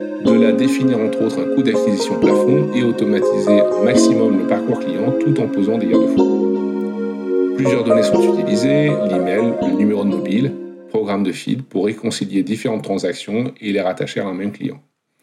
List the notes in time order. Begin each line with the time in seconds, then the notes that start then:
Already playing: G#3 D#4 F4 C5 C#5
0.25 A#3 C#4 G#4 C5
1.74 G#4 C5
2.00 A#4
2.22 G#3 D#4 F#4 A#4
2.30 C5
3.22 G#4 C5
3.47 C5 D#5
3.71 G#4 C5
3.94 A#3 C#4 E4 C5
5.93 A#3 C#4 E4 C5
6.17 G#3 C#4 F#4 A#4
7.65 A#4 C#5
7.90 C5 D#5
8.13 G#3 F4 F#4 A#4
8.88 C5 D#5
9.13 C#5 F5
9.37 A#4 C#5
9.61 G#3 C4 C#4 A#4
9.68 D4
10.10 G3 C#4 D#4 F4 C5
11.58 F3 C#4 D#4 F4 A#4
11.64 G3